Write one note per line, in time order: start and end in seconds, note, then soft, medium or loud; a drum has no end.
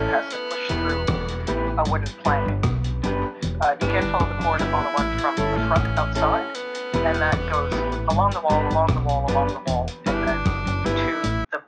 0.00 0.12 A3 medium
0.00 0.12 C#4 medium
0.00 0.34 C#4 medium
0.00 0.12 E4 medium
0.00 0.14 E4 medium
0.00 0.12 A4 medium
0.00 0.14 A4 medium
0.00 0.14 C#5 medium
0.31 1.49 B3 medium
0.31 closed hi-hat medium
0.51 closed hi-hat medium
0.69 1.05 E1 medium
0.69 0.93 E2 medium
0.69 0.90 B3 medium
0.69 0.92 E4 medium
0.69 0.90 E4 medium
0.69 0.92 G4 medium
0.69 0.90 G4 medium
0.69 0.92 B4 loud
0.69 0.90 B4 medium
0.69 closed hi-hat medium
0.89 closed hi-hat soft
1.07 1.44 E1 medium
1.07 1.32 E2 medium
1.07 kick loud
1.07 cross-stick loud
1.07 closed hi-hat loud
1.28 closed hi-hat medium
1.47 1.83 A1 medium
1.47 1.71 A2 medium
1.47 1.67 B3 medium
1.47 1.70 E4 medium
1.47 1.68 E4 medium
1.47 1.70 G4 medium
1.47 1.68 G4 medium
1.47 1.70 B4 loud
1.47 1.67 B4 medium
1.47 closed hi-hat medium
1.68 muted clean electric guitar stroke soft
1.85 2.06 G1 medium
1.85 1.99 G2 medium
1.85 closed hi-hat medium
2.06 closed hi-hat medium
2.25 2.45 G1 medium
2.25 2.38 G2 medium
2.25 2.46 B3 medium
2.25 2.48 D4 medium
2.25 2.46 D4 medium
2.25 2.48 G4 medium
2.25 2.46 G4 medium
2.25 2.48 B4 loud
2.25 2.46 B4 loud
2.25 closed hi-hat medium
2.46 2.64 G1 medium
2.46 2.57 G2 medium
2.63 3.00 B1 medium
2.63 2.88 B2 medium
2.63 kick medium
2.63 cross-stick loud
2.63 closed hi-hat medium
2.84 closed hi-hat medium
3.03 3.22 F#1 medium
3.03 3.16 F#2 medium
3.03 3.23 B3 medium
3.03 3.26 D4 medium
3.03 3.23 D4 medium
3.03 3.24 G4 medium
3.03 3.26 G4 medium
3.03 3.24 B4 medium
3.03 3.26 B4 medium
3.03 closed hi-hat medium
3.43 3.61 E1 medium
3.43 3.55 E2 medium
3.43 closed hi-hat medium
3.63 closed hi-hat medium
3.81 4.01 G1 medium
3.81 3.94 G2 medium
3.81 4.01 B3 medium
3.81 4.60 D4 loud
3.81 4.03 E4 medium
3.81 4.02 E4 medium
3.81 4.04 G4 medium
3.81 4.02 G4 medium
3.81 4.04 B4 loud
3.81 4.02 B4 medium
3.81 closed hi-hat medium
4.02 4.19 G1 medium
4.02 4.13 G2 medium
4.02 closed hi-hat soft
4.20 4.39 F#1 medium
4.20 4.33 F#2 medium
4.20 kick loud
4.20 cross-stick loud
4.20 closed hi-hat medium
4.40 4.58 F#1 medium
4.40 4.52 F#2 medium
4.40 closed hi-hat medium
4.58 4.78 G1 medium
4.58 4.72 G2 medium
4.58 4.79 B3 medium
4.58 5.58 E4 loud
4.58 4.82 E4 medium
4.58 4.79 E4 medium
4.58 4.82 G4 medium
4.58 4.79 G4 medium
4.58 4.79 B4 loud
4.58 4.82 B4 loud
4.58 closed hi-hat medium
4.80 muted clean electric guitar stroke soft
4.97 5.17 A1 medium
4.97 5.10 A2 medium
4.97 closed hi-hat medium
5.18 closed hi-hat medium
5.37 5.57 G1 medium
5.37 5.50 G2 medium
5.37 5.58 A3 medium
5.37 5.58 C#4 medium
5.37 5.60 E4 medium
5.37 5.58 E4 medium
5.37 5.60 A4 medium
5.37 5.58 A4 medium
5.37 5.60 C#5 medium
5.37 closed hi-hat medium
5.57 5.75 A1 medium
5.57 5.69 A2 medium
5.57 6.14 C#4 loud
5.76 6.30 A1 medium
5.76 6.00 A2 medium
5.76 kick loud
5.76 cross-stick loud
5.76 closed hi-hat medium
5.97 muted clean electric guitar stroke soft
5.97 closed hi-hat medium
6.15 6.36 A3 medium
6.15 6.56 C#4 medium
6.15 6.36 C#4 medium
6.15 6.38 E4 medium
6.15 6.36 E4 medium
6.15 6.38 A4 medium
6.15 6.36 A4 medium
6.15 6.38 C#5 medium
6.15 closed hi-hat medium
6.54 8.11 B3 medium
6.54 closed hi-hat medium
6.75 closed hi-hat medium
6.93 7.29 E1 medium
6.93 7.17 E2 medium
6.93 7.14 B3 medium
6.93 7.16 E4 medium
6.93 7.14 E4 medium
6.93 7.16 G4 medium
6.93 7.14 G4 medium
6.93 7.16 B4 loud
6.93 7.14 B4 medium
6.93 closed hi-hat medium
7.14 closed hi-hat soft
7.32 7.68 E1 medium
7.32 7.56 E2 medium
7.32 kick loud
7.32 cross-stick loud
7.32 closed hi-hat medium
7.54 closed hi-hat medium
7.71 8.07 A1 medium
7.71 7.95 A2 medium
7.71 7.92 B3 medium
7.71 7.94 E4 medium
7.71 7.92 E4 medium
7.71 7.94 G4 medium
7.71 7.92 G4 loud
7.71 7.94 B4 medium
7.71 7.91 B4 medium
7.71 cross-stick medium
7.71 closed hi-hat medium
7.92 muted clean electric guitar stroke soft
7.92 closed hi-hat soft
8.10 8.30 G1 medium
8.10 8.23 G2 medium
8.10 closed hi-hat medium
8.32 closed hi-hat medium
8.49 8.69 G1 medium
8.49 8.62 G2 medium
8.49 8.70 B3 medium
8.49 8.72 D4 medium
8.49 8.70 D4 medium
8.49 8.72 G4 medium
8.49 8.71 G4 medium
8.49 8.73 B4 loud
8.49 8.70 B4 medium
8.49 closed hi-hat medium
8.71 8.88 G1 medium
8.71 8.82 G2 medium
8.71 muted clean electric guitar stroke soft
8.71 closed hi-hat soft
8.89 9.25 B1 medium
8.89 9.13 B2 medium
8.89 kick loud
8.89 cross-stick loud
8.89 closed hi-hat medium
9.09 closed hi-hat medium
9.28 9.48 F#1 medium
9.28 9.41 F#2 medium
9.28 9.48 B3 medium
9.28 9.50 D4 medium
9.28 9.48 D4 medium
9.28 9.51 G4 medium
9.28 9.49 G4 medium
9.28 9.51 B4 medium
9.28 9.49 B4 medium
9.28 closed hi-hat medium
9.49 closed hi-hat soft
9.67 9.87 E1 medium
9.67 9.80 E2 medium
9.67 closed hi-hat medium
9.88 closed hi-hat medium
10.06 10.26 G1 medium
10.06 10.18 G2 medium
10.06 10.26 B3 medium
10.06 10.87 D4 loud
10.06 10.29 E4 medium
10.06 10.26 E4 medium
10.06 10.29 G4 medium
10.06 10.27 G4 medium
10.06 10.29 B4 loud
10.06 10.27 B4 medium
10.06 closed hi-hat medium
10.27 10.45 G1 medium
10.27 10.38 G2 medium
10.27 closed hi-hat soft
10.46 10.64 F#1 medium
10.46 10.58 F#2 medium
10.46 kick loud
10.46 cross-stick loud
10.46 closed hi-hat medium
10.66 10.84 F#1 medium
10.66 10.77 F#2 medium
10.66 closed hi-hat medium
10.85 11.04 G1 medium
10.85 10.97 G2 medium
10.85 11.05 B3 medium
10.85 11.07 E4 medium
10.85 11.45 E4 loud
10.85 11.05 E4 medium
10.85 11.07 G4 medium
10.85 11.05 G4 medium
10.85 11.07 B4 medium
10.85 11.04 B4 medium
10.85 closed hi-hat medium
11.05 muted clean electric guitar stroke soft
11.24 11.43 A1 medium
11.24 11.36 A2 medium
11.24 closed hi-hat medium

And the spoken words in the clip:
it has to push through a wooden plank. Uh, you can follow the cord on the one from the front outside, and that goes along the wall, along the wall, along the wall, and then to the